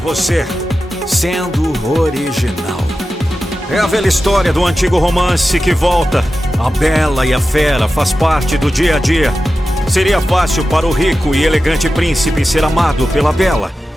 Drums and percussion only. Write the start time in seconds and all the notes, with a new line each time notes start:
0.08 open hi-hat, shaker
0.18 snare, closed hi-hat, shaker
0.29 kick, closed hi-hat, shaker
0.39 closed hi-hat, shaker
0.50 snare, open hi-hat, shaker
0.60 closed hi-hat, shaker
0.70 kick, snare, closed hi-hat, shaker
0.81 closed hi-hat, shaker
0.91 snare, open hi-hat, shaker
1.01 closed hi-hat, shaker
1.12 kick, snare, closed hi-hat, shaker
1.23 closed hi-hat, shaker
1.33 snare, open hi-hat, shaker
1.43 closed hi-hat, shaker
1.54 kick, snare, closed hi-hat, shaker
1.64 closed hi-hat, shaker
1.75 snare, open hi-hat, shaker
1.85 closed hi-hat, shaker
1.95 kick, snare, closed hi-hat, shaker
2.06 closed hi-hat, shaker
2.16 snare, open hi-hat, shaker
2.26 closed hi-hat, shaker
2.37 kick, snare, closed hi-hat, shaker
2.47 snare, closed hi-hat, shaker
2.57 snare, open hi-hat, shaker
2.68 snare, closed hi-hat, shaker
2.79 kick, snare, closed hi-hat, shaker
2.89 snare, closed hi-hat, shaker
2.99 snare, open hi-hat, shaker
3.10 snare, closed hi-hat, shaker
3.20 kick, snare, closed hi-hat, shaker
3.31 snare, closed hi-hat, shaker
3.41 snare, open hi-hat, shaker
3.52 snare, closed hi-hat, shaker
3.73 high tom
3.83 snare
3.93 snare
4.04 kick, closed hi-hat, crash, shaker
4.13 closed hi-hat, shaker
4.24 open hi-hat, shaker
4.35 closed hi-hat, shaker
4.45 kick, snare, closed hi-hat, shaker
4.56 closed hi-hat, shaker
4.66 open hi-hat, shaker
4.77 closed hi-hat, shaker
4.87 kick, closed hi-hat, shaker
4.98 closed hi-hat, shaker
5.08 open hi-hat, shaker
5.18 closed hi-hat, shaker
5.28 kick, snare, closed hi-hat, shaker
5.39 closed hi-hat, shaker
5.50 open hi-hat, shaker
5.60 closed hi-hat, shaker
5.70 kick, closed hi-hat, shaker
5.80 closed hi-hat, shaker
5.91 open hi-hat, shaker
6.02 closed hi-hat, shaker
6.12 kick, snare, closed hi-hat, shaker
6.23 closed hi-hat, shaker
6.33 open hi-hat, shaker
6.43 closed hi-hat, shaker
6.53 kick, closed hi-hat, shaker
6.64 closed hi-hat, shaker
6.75 open hi-hat, shaker
6.85 closed hi-hat, shaker
6.95 kick, snare, closed hi-hat, shaker
7.06 closed hi-hat, shaker
7.16 open hi-hat, shaker
7.27 closed hi-hat, shaker
7.37 kick, closed hi-hat, shaker
7.48 closed hi-hat, shaker
7.58 open hi-hat, shaker
7.68 closed hi-hat, shaker
7.78 kick, snare, closed hi-hat, shaker
7.89 closed hi-hat, shaker
7.99 open hi-hat, shaker
8.10 closed hi-hat, shaker
8.20 kick, closed hi-hat, shaker
8.31 closed hi-hat, shaker
8.41 open hi-hat, shaker
8.52 closed hi-hat, shaker
8.62 kick, snare, closed hi-hat, shaker
8.72 closed hi-hat, shaker
8.83 open hi-hat, shaker
8.93 closed hi-hat, shaker
9.04 kick, closed hi-hat, shaker
9.14 closed hi-hat, shaker
9.24 open hi-hat, shaker
9.35 closed hi-hat, shaker
9.45 kick, snare, closed hi-hat, shaker
9.56 closed hi-hat, shaker
9.66 open hi-hat, shaker
9.76 closed hi-hat, shaker
9.87 kick, closed hi-hat, shaker
9.98 closed hi-hat, shaker
10.08 open hi-hat, shaker
10.18 closed hi-hat, shaker
10.28 kick, snare, closed hi-hat, shaker
10.39 closed hi-hat, shaker
10.49 open hi-hat, shaker
10.60 closed hi-hat, shaker
10.70 kick, closed hi-hat, ride, shaker
10.80 closed hi-hat, shaker
10.91 open hi-hat, shaker
11.01 closed hi-hat, shaker
11.12 kick, snare, closed hi-hat, ride, shaker
11.22 closed hi-hat, shaker
11.33 open hi-hat, shaker
11.43 closed hi-hat, shaker
11.53 kick, closed hi-hat, ride, shaker
11.64 closed hi-hat, shaker
11.75 open hi-hat, shaker
11.85 closed hi-hat, shaker
11.95 kick, snare, closed hi-hat, ride, shaker
12.06 closed hi-hat, shaker
12.16 open hi-hat, shaker
12.27 closed hi-hat, shaker
12.37 kick, closed hi-hat, ride, shaker
12.48 closed hi-hat, shaker
12.58 open hi-hat, shaker
12.68 closed hi-hat, shaker
12.78 kick, snare, closed hi-hat, ride, shaker
12.89 closed hi-hat, shaker
13.00 open hi-hat, shaker
13.10 closed hi-hat, shaker
13.20 kick, closed hi-hat, ride, shaker
13.31 closed hi-hat, shaker
13.41 open hi-hat, shaker
13.52 closed hi-hat, shaker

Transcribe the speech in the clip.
você sendo original. É a velha história do antigo romance que volta. A bela e a fera faz parte do dia a dia. Seria fácil para o rico e elegante príncipe ser amado pela bela.